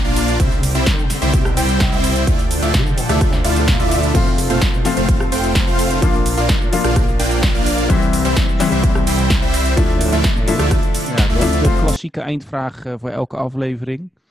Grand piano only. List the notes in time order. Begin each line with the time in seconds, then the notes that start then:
4.14 F3 A3 C4 F4
4.85 F3 A3 C4 F4
6.01 F3 A#3 D4 F4
6.72 F3 A#3 D4 F4
7.89 E3 G3 C4 E4
8.60 E3 G3 C4 E4
9.76 F3 A3 D4 E4
10.47 F3 A3 D4 E4
11.41 F3 A3 D4 E4
11.64 F3 A3 C4 F4